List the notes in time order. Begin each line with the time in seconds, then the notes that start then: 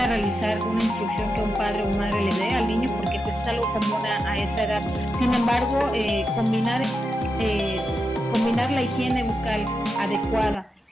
0.00 closed hi-hat
0.05 F1 F3 F4 C5 F5 G5 G#5, closed hi-hat, crash
0.23 F2 G3 G#5, open hi-hat
0.42 G#3, closed hi-hat
0.61 C4 C6, closed hi-hat
0.80 F4, snare, closed hi-hat
0.90 A#5
0.99 F3, closed hi-hat
1.09 G#5
1.18 F1 G3, closed hi-hat
1.37 F1 G#3, closed hi-hat
1.55 F3 G5, closed hi-hat
1.74 E1 G3 G#5, open hi-hat
1.84 F1
1.93 F1 G#3, closed hi-hat
2.12 F2 C4 C6, closed hi-hat
2.31 F4, snare, closed hi-hat
2.41 A#5
2.50 C2 F3, closed hi-hat
2.60 G#5
2.69 G3, closed hi-hat
2.88 G#3, closed hi-hat
3.06 C#2 C#3 F5, closed hi-hat
3.25 C#2 F3 G#5, open hi-hat
3.44 G#3, closed hi-hat
3.63 C4 C6, closed hi-hat
3.82 C#4, snare, closed hi-hat
3.92 A#5
4.01 C#3, closed hi-hat
4.11 G#5
4.20 C#2 F3, closed hi-hat
4.39 C#2 G#3, closed hi-hat
4.57 C#3 F5, closed hi-hat
4.76 F3 G#5, closed hi-hat, open hi-hat
4.83 C#2, closed hi-hat
4.89 closed hi-hat
4.95 C#2 G#3, closed hi-hat
5.01 closed hi-hat
5.08 closed hi-hat
5.14 C#2 C4 C6, closed hi-hat
5.33 C#4, snare, closed hi-hat
5.43 A#5
5.52 C#2 C#3, closed hi-hat
5.62 G#5
5.71 F3, closed hi-hat
5.81 cross-stick
5.89 G#3, closed hi-hat
5.95 closed hi-hat
6.00 closed hi-hat
6.04 closed hi-hat
6.08 C2 C3 E4 G4 E5 G5, closed hi-hat
6.27 C3 E3 G5, open hi-hat
6.46 G3, closed hi-hat
6.65 C4 A#5, closed hi-hat
6.84 C5, snare, closed hi-hat
6.94 G#5
7.03 C3, closed hi-hat
7.13 G5
7.22 C2 E3, closed hi-hat
7.40 C2 G3, closed hi-hat
7.59 C3 E5, closed hi-hat
7.78 A#1 E3 G5, open hi-hat
7.88 C2
7.97 C2 G3, closed hi-hat
8.16 C3 C4 A#5, closed hi-hat
8.35 C5, snare, closed hi-hat
8.45 G#5
8.54 G2 C3, closed hi-hat
8.64 G5
8.72 E3, closed hi-hat
8.91 G3, closed hi-hat
9.10 A#1 C#3 C#4 G#4 A#4 F5 G5, closed hi-hat
9.29 A#1 F3 G#5, open hi-hat
9.48 G#3, closed hi-hat
9.67 A#3 C6, closed hi-hat
9.86 C#4, snare, closed hi-hat
9.96 A#5
10.05 C#3, closed hi-hat
10.14 G#5
10.23 A#1 F3, closed hi-hat
10.42 A#1 G#3, closed hi-hat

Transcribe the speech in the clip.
a realizar una instrucción que un padre o madre le dé al niño porque pues es algo común a, esa edad. Sin embargo, eh, combinar, eh, combinar la higiene bucal adecuada